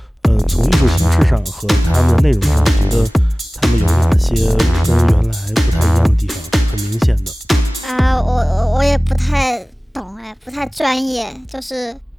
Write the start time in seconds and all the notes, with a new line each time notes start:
0.25 E1, kick, shaker
0.39 closed hi-hat, shaker
0.49 E1, open hi-hat, shaker
0.63 closed hi-hat, shaker
0.73 E2, kick, snare, shaker
0.87 snare, closed hi-hat, shaker
0.97 E2, open hi-hat, shaker
1.12 closed hi-hat, shaker
1.21 kick, shaker
1.37 shaker
1.46 open hi-hat, shaker
1.60 closed hi-hat, shaker
1.70 kick, snare, shaker
1.84 E2, closed hi-hat, shaker
1.94 open hi-hat, shaker
2.09 closed hi-hat, shaker
2.18 kick, shaker
2.33 closed hi-hat, shaker
2.42 D2, snare, open hi-hat, shaker
2.57 closed hi-hat, shaker
2.66 G1, kick, snare, shaker
2.81 closed hi-hat, shaker
2.91 open hi-hat, shaker
3.05 closed hi-hat, shaker
3.15 kick, shaker
3.30 shaker
3.39 open hi-hat, shaker
3.54 closed hi-hat, shaker
3.63 kick, snare, shaker
3.78 E2, closed hi-hat, shaker
3.88 open hi-hat, shaker
4.02 closed hi-hat, shaker
4.12 E1, kick, shaker
4.26 closed hi-hat, shaker
4.36 E1, open hi-hat, shaker
4.50 closed hi-hat, shaker
4.60 E2, kick, snare, shaker
4.74 snare, closed hi-hat, shaker
4.84 E2, open hi-hat, shaker
4.99 closed hi-hat, shaker
5.08 kick, shaker
5.24 shaker
5.33 open hi-hat, shaker
5.47 closed hi-hat, shaker
5.57 kick, snare, shaker
5.71 E2, closed hi-hat, shaker
5.81 open hi-hat, shaker
5.96 closed hi-hat, shaker
6.05 kick, shaker
6.20 closed hi-hat, shaker
6.29 snare, open hi-hat, shaker
6.44 closed hi-hat, shaker
6.53 kick, snare, shaker
6.68 closed hi-hat, shaker
6.78 open hi-hat, shaker
6.92 closed hi-hat, shaker
7.02 kick, shaker
7.17 shaker
7.26 open hi-hat, shaker
7.41 closed hi-hat, shaker
7.50 kick, snare, shaker
7.65 closed hi-hat, shaker
7.75 open hi-hat, shaker
7.89 closed hi-hat, shaker
7.99 E1, kick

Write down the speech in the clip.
呃，从艺术形式上和他们的内容上，你觉得他们有哪些跟原来不太一样的地方？很明显的。啊、我我我也不太懂哎，哎，不太专业，就是